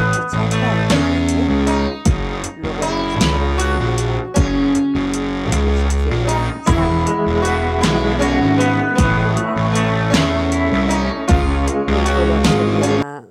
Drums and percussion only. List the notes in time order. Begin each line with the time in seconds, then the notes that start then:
0.13 closed hi-hat
0.51 closed hi-hat
0.90 snare, closed hi-hat
1.29 closed hi-hat
1.67 closed hi-hat
2.05 kick, closed hi-hat
2.44 closed hi-hat
2.82 closed hi-hat
3.21 snare, closed hi-hat
3.60 closed hi-hat
3.98 closed hi-hat
4.36 kick, closed hi-hat
4.75 closed hi-hat
5.14 closed hi-hat
5.52 closed hi-hat
5.90 closed hi-hat
6.29 closed hi-hat
6.67 kick, closed hi-hat
7.07 closed hi-hat
7.45 closed hi-hat
7.83 snare, closed hi-hat
8.22 closed hi-hat
8.61 closed hi-hat
8.98 kick, closed hi-hat
9.37 closed hi-hat
9.75 closed hi-hat
10.14 snare, closed hi-hat
10.52 closed hi-hat
10.91 closed hi-hat
11.29 kick, closed hi-hat
11.68 closed hi-hat
12.06 closed hi-hat
12.44 snare, closed hi-hat
12.83 closed hi-hat